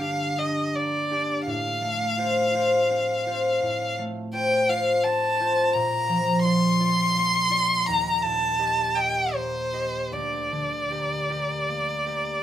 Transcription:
Already playing: G2 D3 A#3
0.00 D4 G4 F5
0.37 D4 G4 D#5
0.74 A#3 D5
1.10 D4 G4
1.47 A2 F5
1.81 A3
2.18 F4 C5
2.54 F4 C5
2.90 C4
3.26 F4 C5
3.63 A2
3.99 A3
4.33 F4 C5 G5
4.69 F4 C5 F5
5.03 C4 A5
5.40 F4 C5
5.73 A#2 A#5
6.09 F3
6.44 F4 D5 C6
6.80 F4 D5
7.16 A#3
7.50 F4 D5
7.86 D#2 A#5
8.22 A#2 A5
8.59 G4 D#5
8.95 G4 D#5 G5
9.34 A#3 C5
9.73 G4 D#5
10.12 D2 D5
10.52 D3
10.91 G4 A#4
11.29 G4 A#4
11.69 A#3
12.06 G4 A#4

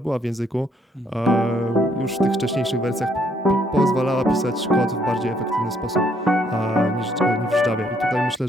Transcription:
1.26 G3 B3 E4 G4 G5
1.75 G3 B3 E4 G4 E5
2.20 G3 B3 E4 G4 G5
2.52 E5
3.01 G5
3.14 A5
3.45 G3 B3 E4 G4 B5
3.77 F#3 A3 D4 F#4 B5
4.25 F#3 A3 D4 F#4 A5
4.70 F#3 A3 D4 F#4 G5
5.02 A5
5.51 B5
5.95 F#3 A3 D4 F#4 A5
6.26 F#3 B3 D4 F#4 F#5
6.76 F#3 B3 D4 F#4 D5
7.20 F#3 B3 D4 F#4 F#5
7.52 D5
8.00 F#5
8.14 A5

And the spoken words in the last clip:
była w języku, już w tych wcześniejszych wersjach pozwalała pisać kod w bardziej efektywny sposób niż, niż w Javie. I tutaj myślę,